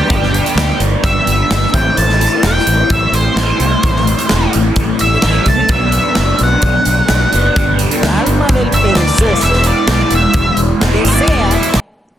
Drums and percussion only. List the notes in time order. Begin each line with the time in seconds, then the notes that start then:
0.10 kick, closed hi-hat
0.23 snare
0.34 closed hi-hat
0.46 closed hi-hat
0.58 snare, closed hi-hat
0.80 closed hi-hat
1.04 kick, closed hi-hat
1.27 closed hi-hat
1.51 snare, closed hi-hat
1.74 kick, closed hi-hat
1.97 closed hi-hat
2.09 snare
2.21 closed hi-hat
2.43 snare, closed hi-hat
2.67 closed hi-hat
2.90 kick, closed hi-hat
3.14 closed hi-hat
3.37 snare, closed hi-hat
3.60 closed hi-hat
3.83 kick, closed hi-hat
3.96 snare
4.07 closed hi-hat
4.19 closed hi-hat
4.29 snare, closed hi-hat
4.53 closed hi-hat
4.76 kick, closed hi-hat
4.99 closed hi-hat
5.22 snare, closed hi-hat
5.46 kick, closed hi-hat
5.69 kick, closed hi-hat
5.92 closed hi-hat
6.15 snare, closed hi-hat
6.39 closed hi-hat
6.62 kick, closed hi-hat
6.85 closed hi-hat
7.08 snare, closed hi-hat
7.33 closed hi-hat
7.56 kick, closed hi-hat
7.79 closed hi-hat
7.91 closed hi-hat
8.03 snare, closed hi-hat
8.26 closed hi-hat
8.49 kick, closed hi-hat
8.72 closed hi-hat
8.95 snare, closed hi-hat
9.18 kick, closed hi-hat
9.41 closed hi-hat
9.53 snare
9.64 closed hi-hat
9.87 snare, closed hi-hat
10.11 closed hi-hat
10.33 kick, closed hi-hat
10.57 closed hi-hat
10.81 snare, closed hi-hat
11.05 closed hi-hat
11.28 kick, closed hi-hat
11.51 closed hi-hat
11.63 closed hi-hat
11.74 snare, closed hi-hat